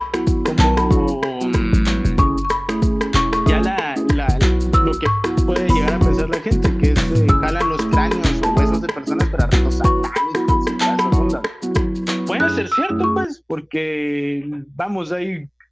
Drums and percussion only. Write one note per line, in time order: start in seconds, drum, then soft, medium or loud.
0.13 finger snap medium
0.13 cross-stick medium
0.13 shaker soft
0.27 kick medium
0.27 shaker medium
0.46 finger snap medium
0.46 cross-stick medium
0.46 shaker medium
0.58 clap loud
0.58 shaker medium
0.77 finger snap medium
0.77 cross-stick loud
0.77 shaker soft
0.91 kick loud
0.91 shaker medium
1.08 shaker medium
1.23 finger snap medium
1.23 cross-stick loud
1.41 shaker medium
1.54 finger snap medium
1.54 kick medium
1.54 cross-stick medium
1.54 shaker medium
1.74 shaker medium
1.86 clap loud
1.86 shaker soft
2.05 shaker medium
2.18 kick loud
2.18 shaker medium
2.38 shaker medium
2.50 finger snap medium
2.50 cross-stick loud
2.50 shaker medium
2.69 finger snap medium
2.69 cross-stick medium
2.69 shaker soft
2.82 kick medium
2.82 shaker medium
3.01 finger snap medium
3.01 cross-stick loud
3.01 shaker medium
3.14 clap loud
3.14 shaker medium
3.33 finger snap medium
3.33 cross-stick medium
3.33 shaker soft
3.46 kick loud
3.46 shaker medium
3.63 shaker medium
3.78 finger snap medium
3.78 cross-stick medium
3.96 shaker medium
4.09 finger snap medium
4.09 kick loud
4.09 cross-stick medium
4.09 shaker medium
4.29 shaker medium
4.41 clap medium
4.41 shaker medium
4.61 shaker medium
4.74 kick loud
4.74 shaker medium
4.93 shaker medium
5.05 finger snap medium
5.05 cross-stick medium
5.05 mid tom medium
5.24 finger snap medium
5.24 cross-stick loud
5.24 shaker medium
5.38 kick loud
5.38 shaker medium
5.56 finger snap medium
5.56 cross-stick medium
5.56 shaker medium
5.69 open hi-hat medium
5.69 shaker medium
5.88 finger snap medium
5.88 cross-stick loud
5.88 shaker soft
6.01 kick loud
6.01 shaker medium
6.19 shaker medium
6.33 finger snap medium
6.33 cross-stick loud
6.33 shaker medium
6.51 shaker medium
6.64 finger snap medium
6.64 kick medium
6.64 cross-stick medium
6.64 shaker medium
6.84 shaker medium
6.96 clap medium
6.96 open hi-hat medium
6.96 shaker medium
7.15 mid tom medium
7.15 shaker medium
7.29 kick loud
7.29 shaker medium
7.48 shaker medium
7.60 finger snap medium
7.60 cross-stick medium
7.60 shaker medium
7.79 finger snap medium
7.79 cross-stick medium
7.79 shaker soft
7.93 kick loud
7.93 shaker medium
8.11 finger snap medium
8.11 cross-stick loud
8.11 shaker medium
8.24 clap loud
8.24 shaker medium
8.43 finger snap medium
8.43 cross-stick loud
8.43 shaker soft
8.57 kick loud
8.57 shaker medium
8.74 shaker medium
8.89 finger snap medium
8.89 cross-stick medium
9.07 shaker medium
9.20 finger snap medium
9.20 kick loud
9.20 cross-stick medium
9.20 shaker medium
9.40 shaker medium
9.52 clap medium
9.52 shaker medium
9.71 shaker medium
9.84 kick loud
9.84 shaker medium
10.04 shaker medium
10.16 finger snap medium
10.16 cross-stick medium
10.16 shaker medium
10.35 finger snap medium
10.35 cross-stick loud
10.35 shaker soft
10.48 kick loud
10.48 shaker medium
10.67 finger snap medium
10.67 cross-stick medium
10.67 shaker medium
10.80 clap loud
10.80 shaker medium
10.99 finger snap medium
10.99 cross-stick medium
10.99 shaker soft
11.12 kick loud
11.12 shaker medium
11.30 shaker medium
11.44 finger snap medium
11.44 cross-stick loud
11.62 shaker medium
11.75 finger snap medium
11.75 kick medium
11.75 cross-stick loud
11.75 shaker medium
11.95 shaker medium
12.07 clap loud
12.07 shaker medium
12.27 shaker medium